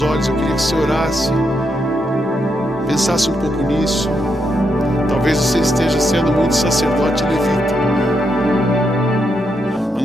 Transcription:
0.00 2.05 A1 medium
0.00 2.08 C3 medium
0.00 9.77 G3 medium
0.00 9.66 A3 medium
0.00 4.70 E4 medium
0.00 9.66 E4 medium
0.00 9.77 A4 medium
2.07 9.51 A1 medium
2.07 9.56 B2 medium
2.95 9.77 D4 medium
9.57 9.77 C3 medium
9.57 9.77 E6 medium

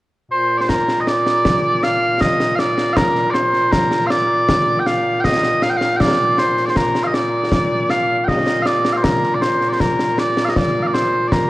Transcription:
0.31 11.49 A#2 medium
0.31 0.58 C5 loud
0.58 0.69 C5 medium
0.58 0.61 D5 medium
0.69 1.00 A#4 medium
0.69 concert bass drum soft
0.69 snare medium
0.88 snare medium
1.00 1.07 D#5 medium
1.07 1.83 D5 loud
1.07 snare medium
1.26 snare medium
1.45 concert bass drum medium
1.45 snare loud
1.83 2.21 F5 loud
1.83 snare medium
2.21 2.56 D#5 medium
2.21 concert bass drum medium
2.21 snare medium
2.40 snare medium
2.56 2.93 D5 medium
2.56 2.59 F5 medium
2.56 snare medium
2.78 snare medium
2.93 3.30 A#4 loud
2.93 2.96 F5 loud
2.93 concert bass drum medium
2.93 snare loud
3.15 snare soft
3.30 3.72 C5 loud
3.30 3.34 D5 loud
3.35 snare medium
3.53 snare soft
3.72 4.07 A#4 medium
3.72 concert bass drum medium
3.72 snare loud
3.91 snare medium
4.07 4.79 D5 loud
4.07 4.10 F5 loud
4.07 snare medium
4.49 concert bass drum medium
4.49 snare loud
4.79 4.86 G5 medium
4.86 5.20 F5 loud
4.86 snare medium
5.20 5.24 G5 loud
5.20 concert bass drum medium
5.20 snare medium
5.24 5.63 D#5 loud
5.43 snare medium
5.62 5.70 F5 loud
5.62 snare medium
5.70 5.77 G5 medium
5.77 5.96 F5 medium
5.81 snare medium
5.96 6.00 G5 loud
5.96 concert bass drum medium
5.96 snare loud
6.00 6.39 D5 loud
6.19 snare soft
6.38 6.66 C5 medium
6.38 snare medium
6.57 snare soft
6.66 6.70 D5 medium
6.70 6.77 C5 medium
6.76 7.04 A#4 medium
6.76 concert bass drum medium
6.76 snare medium
6.95 snare medium
7.04 7.14 D#5 medium
7.04 7.07 F5 medium
7.14 7.90 D5 medium
7.14 snare medium
7.52 concert bass drum medium
7.52 snare loud
7.90 8.24 F5 loud
7.90 snare medium
8.24 8.62 D#5 medium
8.24 8.28 G5 medium
8.24 concert bass drum medium
8.24 snare medium
8.47 snare medium
8.62 8.93 D5 medium
8.62 8.66 F5 medium
8.62 snare medium
8.85 snare medium
8.93 8.97 F5 medium
8.97 9.03 C5 medium
9.03 9.35 A#4 medium
9.03 concert bass drum medium
9.03 snare loud
9.23 snare soft
9.35 9.42 D5 medium
9.42 9.69 C5 medium
9.42 snare medium
9.61 snare soft
9.69 9.73 D5 medium
9.73 9.81 C5 medium
9.80 10.19 A#4 medium
9.80 concert bass drum medium
9.80 snare medium
9.99 snare medium
10.18 10.45 D5 medium
10.18 snare medium
10.37 snare medium
10.45 10.49 F5 medium
10.49 10.56 D#5 medium
10.56 10.82 D5 medium
10.56 concert bass drum medium
10.56 snare loud
10.82 10.87 F5 medium
10.87 10.94 D5 medium
10.94 11.28 C5 medium
10.94 snare medium
11.28 11.32 D5 medium
11.32 11.49 A#4 medium
11.32 concert bass drum medium
11.32 snare medium

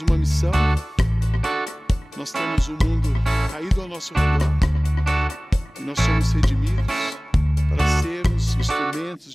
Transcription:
0.08 0.50 D2 loud
0.08 kick loud
0.08 closed hi-hat medium
0.31 closed hi-hat soft
0.53 0.75 D2 loud
0.53 0.72 D4 medium
0.53 0.73 F#4 medium
0.53 0.73 A4 loud
0.53 closed hi-hat medium
0.77 closed hi-hat soft
0.99 1.40 A1 medium
0.99 kick loud
0.99 cross-stick loud
0.99 closed hi-hat loud
1.22 closed hi-hat medium
1.44 1.63 D4 medium
1.44 1.63 F#4 medium
1.44 1.64 A4 loud
1.44 closed hi-hat medium
1.66 muted clean electric guitar stroke soft
1.66 closed hi-hat medium
1.90 kick loud
1.90 closed hi-hat loud
2.12 closed hi-hat soft
2.34 2.54 C#4 medium
2.34 2.54 E4 medium
2.34 2.55 A4 medium
2.34 closed hi-hat medium
2.58 kick medium
2.58 closed hi-hat medium
2.80 3.45 A1 loud
2.80 kick loud
2.80 cross-stick loud
2.80 closed hi-hat medium
3.04 closed hi-hat medium
3.26 3.45 C#4 medium
3.26 3.45 E4 medium
3.26 3.45 A4 loud
3.26 open hi-hat medium
3.49 closed hi-hat medium
3.71 kick loud
3.71 closed hi-hat medium
3.94 closed hi-hat soft
4.15 4.58 D2 loud
4.15 4.35 D4 medium
4.15 4.35 F#4 medium
4.15 4.36 A4 medium
4.15 closed hi-hat medium
4.40 cross-stick medium
4.40 closed hi-hat medium
4.62 5.26 D2 medium
4.62 kick loud
4.62 cross-stick loud
4.62 closed hi-hat medium
4.85 closed hi-hat medium
5.06 5.26 D4 medium
5.06 5.26 F#4 medium
5.06 5.27 A4 loud
5.06 closed hi-hat medium
5.30 muted clean electric guitar stroke soft
5.30 closed hi-hat medium
5.52 kick loud
5.52 closed hi-hat loud
5.76 closed hi-hat soft
5.97 6.40 A1 loud
5.97 6.17 C#4 medium
5.97 6.17 E4 medium
5.97 6.18 A4 loud
5.97 closed hi-hat medium
6.21 closed hi-hat medium
6.43 6.85 G#1 loud
6.43 kick loud
6.43 cross-stick loud
6.43 closed hi-hat medium
6.67 closed hi-hat medium
6.88 7.08 C#4 medium
6.88 7.08 E4 medium
6.88 7.09 A4 loud
6.88 open hi-hat medium
7.12 closed hi-hat medium
7.34 7.76 D2 loud
7.34 kick loud
7.34 closed hi-hat medium
7.57 closed hi-hat soft
7.79 8.00 D2 loud
7.79 7.98 D4 medium
7.79 7.99 F#4 loud
7.79 7.99 A4 loud
7.79 closed hi-hat medium
8.02 closed hi-hat soft
8.25 8.66 A1 medium
8.25 kick loud
8.25 cross-stick loud
8.25 closed hi-hat medium
8.47 closed hi-hat medium
8.69 8.89 D4 medium
8.69 8.89 F#4 medium
8.69 8.89 A4 loud
8.69 closed hi-hat medium
8.93 muted clean electric guitar stroke soft
8.93 closed hi-hat medium

